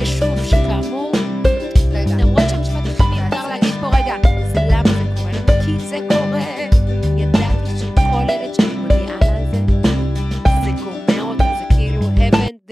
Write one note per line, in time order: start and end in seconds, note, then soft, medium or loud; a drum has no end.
0.00 0.43 C2 medium
0.00 0.17 C5 medium
0.04 0.20 D4 soft
0.04 0.21 E4 soft
0.04 0.20 G4 soft
0.19 0.51 G3 medium
0.19 0.52 D4 medium
0.19 0.52 E4 medium
0.19 0.52 G4 medium
0.19 0.53 D5 medium
0.19 closed hi-hat medium
0.36 snare soft
0.36 closed hi-hat soft
0.51 0.78 C2 medium
0.51 0.82 C3 medium
0.51 0.80 G3 medium
0.51 0.82 D4 medium
0.51 0.82 E4 medium
0.51 0.83 G4 medium
0.51 1.10 E5 medium
0.51 kick loud
0.51 closed hi-hat medium
0.81 0.97 G3 medium
0.81 0.98 D4 medium
0.81 0.98 E4 medium
0.81 0.96 G4 medium
0.81 closed hi-hat medium
0.97 1.13 D4 soft
0.97 1.14 E4 soft
0.97 1.13 G4 medium
1.13 1.44 C3 medium
1.13 1.43 G3 medium
1.13 1.44 D4 medium
1.13 1.45 E4 medium
1.13 1.45 G4 medium
1.13 snare medium
1.13 closed hi-hat medium
1.44 1.60 G3 medium
1.44 1.60 D4 medium
1.44 1.60 E4 medium
1.44 1.58 G4 medium
1.44 2.40 C5 medium
1.44 kick medium
1.44 closed hi-hat medium
1.59 1.92 D4 soft
1.59 1.91 E4 medium
1.59 1.89 G4 soft
1.59 closed hi-hat soft
1.75 2.02 C2 loud
1.75 kick loud
1.75 closed hi-hat medium
1.90 2.23 D4 soft
1.90 2.22 E4 soft
1.90 2.20 G4 medium
2.06 2.33 G2 medium
2.06 closed hi-hat medium
2.22 2.37 D4 soft
2.22 2.38 E4 medium
2.22 2.37 G4 soft
2.22 kick medium
2.36 2.91 C2 medium
2.36 2.53 C3 medium
2.36 2.53 G3 loud
2.36 2.53 D4 medium
2.36 2.53 E4 medium
2.36 2.51 G4 medium
2.36 3.00 E5 loud
2.36 snare loud
2.36 closed hi-hat medium
2.52 2.69 D4 soft
2.52 2.69 E4 soft
2.52 2.68 G4 soft
2.52 closed hi-hat soft
2.68 2.84 G3 medium
2.68 2.85 D4 medium
2.68 2.85 E4 medium
2.68 2.83 G4 medium
2.68 closed hi-hat medium
2.84 3.00 D4 soft
2.84 3.00 E4 soft
2.84 2.99 G4 soft
2.84 snare soft
2.84 closed hi-hat soft
2.99 3.27 G1 medium
2.99 3.30 G2 medium
2.99 3.31 D3 medium
2.99 3.30 G3 medium
2.99 3.31 B3 medium
2.99 3.31 D4 medium
2.99 3.32 G4 medium
2.99 3.29 B5 loud
2.99 kick loud
2.99 closed hi-hat medium
3.15 snare soft
3.15 closed hi-hat soft
3.31 3.46 G3 medium
3.31 3.46 B3 medium
3.31 3.45 D4 medium
3.31 3.44 G4 medium
3.31 3.89 A5 medium
3.31 closed hi-hat medium
3.45 3.61 G3 soft
3.45 3.62 B3 soft
3.45 3.61 D4 medium
3.45 3.61 G4 medium
3.61 3.92 G2 medium
3.61 3.93 D3 medium
3.61 3.90 G3 medium
3.61 3.92 B3 medium
3.61 3.93 D4 medium
3.61 3.93 G4 medium
3.61 snare medium
3.61 closed hi-hat medium
3.91 4.07 G3 medium
3.91 4.08 B3 medium
3.91 4.08 D4 medium
3.91 4.06 G4 medium
3.91 4.22 G5 medium
3.91 kick medium
3.91 closed hi-hat medium
4.07 4.40 G3 soft
4.07 4.40 B3 soft
4.07 4.39 D4 soft
4.07 4.37 G4 medium
4.07 closed hi-hat soft
4.23 4.51 G1 loud
4.23 4.56 F5 medium
4.23 kick loud
4.23 closed hi-hat medium
4.38 4.71 G3 soft
4.38 4.71 B3 soft
4.38 4.70 D4 soft
4.38 4.69 G4 medium
4.55 4.82 D2 medium
4.55 5.14 E5 medium
4.55 closed hi-hat medium
4.70 4.85 G3 soft
4.70 4.85 B3 soft
4.70 4.86 D4 soft
4.70 4.86 G4 medium
4.70 kick medium
4.70 closed hi-hat soft
4.85 5.40 G1 medium
4.85 5.01 G2 medium
4.85 5.01 D3 medium
4.85 5.02 G3 medium
4.85 5.01 B3 medium
4.85 5.01 D4 medium
4.85 5.00 G4 medium
4.85 snare loud
4.85 closed hi-hat medium
5.02 5.15 G3 soft
5.02 5.16 B3 soft
5.02 5.17 D4 soft
5.02 5.17 G4 soft
5.16 5.32 G3 medium
5.16 5.32 B3 medium
5.16 5.33 D4 medium
5.16 5.31 G4 medium
5.16 closed hi-hat medium
5.32 5.48 G3 soft
5.32 5.48 B3 soft
5.32 5.48 D4 soft
5.32 5.48 G4 soft
5.32 snare soft
5.32 closed hi-hat soft
5.48 5.75 G1 medium
5.48 5.79 G2 medium
5.48 5.79 D3 medium
5.48 5.77 G3 medium
5.48 5.78 B3 medium
5.48 5.80 D4 medium
5.48 5.80 G4 medium
5.48 6.09 D5 loud
5.48 kick loud
5.48 closed hi-hat medium
5.78 5.94 G3 medium
5.78 5.95 B3 medium
5.78 5.94 D4 medium
5.78 5.93 G4 medium
5.78 closed hi-hat medium
5.94 6.10 G3 soft
5.94 6.10 B3 soft
5.94 6.10 D4 soft
5.94 6.10 G4 medium
6.10 6.41 G2 medium
6.10 6.41 D3 medium
6.10 6.40 G3 medium
6.10 6.41 B3 medium
6.10 6.42 D4 medium
6.10 6.42 G4 medium
6.10 6.99 D5 medium
6.10 snare loud
6.10 closed hi-hat medium
6.41 6.56 G3 medium
6.41 6.57 B3 medium
6.41 6.57 D4 medium
6.41 6.55 G4 medium
6.41 closed hi-hat medium
6.56 6.89 G3 soft
6.56 6.88 B3 soft
6.56 6.87 D4 soft
6.56 6.86 G4 medium
6.56 closed hi-hat soft
6.72 6.99 G1 loud
6.72 kick loud
6.72 closed hi-hat medium
6.87 7.20 G3 soft
6.87 7.20 B3 medium
6.87 7.19 D4 soft
6.87 7.18 G4 medium
7.03 7.30 D2 medium
7.03 closed hi-hat medium
7.19 7.35 G3 soft
7.19 7.35 B3 soft
7.19 7.35 D4 soft
7.19 7.34 G4 medium
7.34 7.88 G1 medium
7.34 7.50 G2 medium
7.34 7.50 D3 medium
7.34 7.51 G3 medium
7.34 7.51 B3 medium
7.34 7.50 D4 medium
7.34 7.49 G4 medium
7.34 7.97 A5 loud
7.34 snare loud
7.34 closed hi-hat medium
7.50 7.65 G3 soft
7.50 7.66 B3 soft
7.50 7.66 D4 soft
7.50 7.65 G4 soft
7.50 kick medium
7.50 snare soft
7.50 closed hi-hat soft
7.65 7.97 G3 medium
7.65 7.97 B3 medium
7.65 7.97 D4 medium
7.65 7.98 G4 medium
7.65 closed hi-hat medium
7.81 snare soft
7.81 closed hi-hat soft
7.97 8.24 C2 medium
7.97 8.28 C3 medium
7.97 8.27 G3 medium
7.97 8.28 D4 medium
7.97 8.29 E4 medium
7.97 8.29 G4 medium
7.97 8.29 G5 loud
7.97 kick loud
7.97 closed hi-hat medium
8.12 closed hi-hat soft
8.28 8.43 G3 medium
8.28 8.44 D4 medium
8.28 8.44 E4 medium
8.28 8.43 G4 medium
8.28 8.89 E5 medium
8.28 closed hi-hat medium
8.44 8.59 D4 soft
8.44 8.59 E4 soft
8.44 8.59 G4 medium
8.59 8.90 C3 medium
8.59 8.89 G3 medium
8.59 8.90 D4 medium
8.59 8.91 E4 medium
8.59 8.91 G4 medium
8.59 snare medium
8.59 closed hi-hat medium
8.90 9.05 G3 medium
8.90 9.06 D4 medium
8.90 9.06 E4 medium
8.90 9.04 G4 medium
8.90 9.21 D5 medium
8.90 kick medium
8.90 closed hi-hat medium
9.05 9.38 D4 soft
9.05 9.37 E4 medium
9.05 9.34 G4 medium
9.05 closed hi-hat soft
9.21 9.48 C2 loud
9.21 10.41 E5 medium
9.21 kick loud
9.21 closed hi-hat medium
9.36 9.69 D4 soft
9.36 9.68 E4 soft
9.36 9.66 G4 soft
9.53 9.79 G2 medium
9.53 closed hi-hat medium
9.68 9.84 D4 soft
9.68 9.84 E4 soft
9.68 9.83 G4 soft
9.68 kick medium
9.68 closed hi-hat soft
9.83 10.37 C2 medium
9.83 9.98 C3 medium
9.83 9.99 G3 medium
9.83 9.99 D4 medium
9.83 9.99 E4 medium
9.83 9.97 G4 medium
9.83 snare loud
9.83 closed hi-hat medium
9.98 10.15 D4 soft
9.98 10.15 E4 soft
9.98 10.14 G4 medium
10.15 10.45 G3 medium
10.15 10.45 D4 medium
10.15 10.45 E4 medium
10.15 10.46 G4 medium
10.15 closed hi-hat medium
10.31 snare soft
10.31 closed hi-hat soft
10.45 10.73 C2 medium
10.45 10.76 C3 medium
10.45 10.75 G3 medium
10.45 10.76 D4 medium
10.45 10.77 E4 medium
10.45 10.77 G4 medium
10.45 11.03 G5 medium
10.45 kick loud
10.45 closed hi-hat medium
10.62 snare soft
10.76 10.92 G3 medium
10.76 10.92 D4 medium
10.76 10.92 E4 medium
10.76 10.90 G4 medium
10.76 closed hi-hat soft
10.91 11.07 D4 soft
10.91 11.08 E4 medium
10.91 11.07 G4 medium
11.07 11.39 C3 medium
11.07 11.38 G3 medium
11.07 11.39 D4 medium
11.07 11.40 E4 medium
11.07 11.40 G4 medium
11.07 snare loud
11.07 closed hi-hat medium
11.39 11.54 G3 medium
11.39 11.55 D4 medium
11.39 11.56 E4 medium
11.39 11.54 G4 medium
11.39 12.33 G5 medium
11.39 kick medium
11.39 closed hi-hat medium
11.55 11.87 D4 soft
11.55 11.86 E4 medium
11.55 11.84 G4 medium
11.55 closed hi-hat soft
11.70 11.97 C2 loud
11.70 kick loud
11.70 closed hi-hat medium
11.86 12.18 D4 soft
11.86 12.17 E4 medium
11.86 12.15 G4 soft
12.01 12.28 G2 medium
12.01 closed hi-hat medium
12.16 12.32 D4 soft
12.16 12.33 E4 soft
12.16 12.32 G4 medium
12.16 kick medium
12.32 12.48 G#1 medium
12.32 12.48 C3 medium
12.32 12.48 G3 medium
12.32 12.48 D4 medium
12.32 12.48 E4 loud
12.32 12.46 G4 medium
12.32 12.48 A5 loud
12.32 snare loud
12.32 closed hi-hat medium